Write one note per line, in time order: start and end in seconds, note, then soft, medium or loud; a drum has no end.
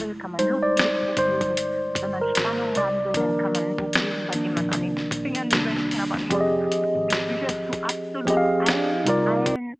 0.00 0.58 F1 medium
0.38 1.52 G3 medium
0.38 1.53 G#3 soft
0.38 1.53 D#4 medium
0.38 0.62 C5 medium
0.38 closed hi-hat medium
0.63 1.19 D5 medium
0.77 snare loud
0.77 closed hi-hat medium
1.03 muted fingered electric bass stroke soft
1.17 1.92 G1 medium
1.17 2.23 C5 medium
1.17 kick medium
1.17 closed hi-hat medium
1.41 kick medium
1.41 closed hi-hat soft
1.57 closed hi-hat medium
1.95 2.31 G1 medium
1.95 kick medium
1.95 closed hi-hat medium
2.21 2.77 A#4 medium
2.35 2.72 G#1 medium
2.35 snare loud
2.35 closed hi-hat medium
2.75 3.50 C2 medium
2.75 3.17 D5 loud
2.75 closed hi-hat medium
3.14 4.33 D#3 medium
3.14 4.33 F3 medium
3.14 4.33 A#3 medium
3.14 4.34 D4 medium
3.14 5.09 A#4 medium
3.14 kick loud
3.14 closed hi-hat medium
3.55 closed hi-hat medium
3.78 kick medium
3.93 snare loud
3.93 closed hi-hat medium
4.33 4.69 D#3 soft
4.33 4.69 F3 soft
4.33 4.69 A#3 soft
4.33 4.69 D4 medium
4.33 muted fingered electric bass stroke soft
4.33 closed hi-hat medium
4.57 4.73 A#1 medium
4.57 kick medium
4.57 closed hi-hat soft
4.72 5.08 C2 medium
4.72 kick medium
4.72 closed hi-hat medium
4.97 snare soft
5.11 5.33 A#1 medium
5.11 kick medium
5.11 closed hi-hat medium
5.35 closed hi-hat soft
5.51 6.26 C2 medium
5.51 6.07 D#3 medium
5.51 6.07 A#3 soft
5.51 6.08 D4 medium
5.51 snare loud
5.51 closed hi-hat medium
5.76 snare soft
5.91 open hi-hat soft
6.14 kick medium
6.14 snare soft
6.29 6.66 F1 loud
6.29 7.51 F3 medium
6.29 7.52 C4 medium
6.29 7.52 G4 medium
6.29 7.53 G#4 medium
6.29 kick loud
6.29 closed hi-hat medium
6.34 6.40 D5 medium
6.41 7.57 D#5 medium
6.72 closed hi-hat medium
6.95 7.69 G#1 medium
7.10 snare medium
7.10 closed hi-hat medium
7.49 kick medium
7.49 closed hi-hat medium
7.73 kick medium
7.73 closed hi-hat soft
7.89 closed hi-hat medium
8.25 9.05 F3 medium
8.25 9.06 C4 medium
8.25 9.06 G4 medium
8.25 9.07 G#4 medium
8.25 kick medium
8.25 closed hi-hat medium
8.30 8.36 D#5 medium
8.37 9.11 F5 medium
8.66 snare loud
8.66 closed hi-hat medium
9.04 9.42 C2 medium
9.04 9.56 C3 medium
9.04 9.56 G3 medium
9.04 9.56 D#4 medium
9.04 9.56 F4 medium
9.04 closed hi-hat medium
9.08 9.56 A#4 medium
9.08 9.56 D5 loud
9.46 9.56 C2 medium
9.46 kick loud
9.46 closed hi-hat medium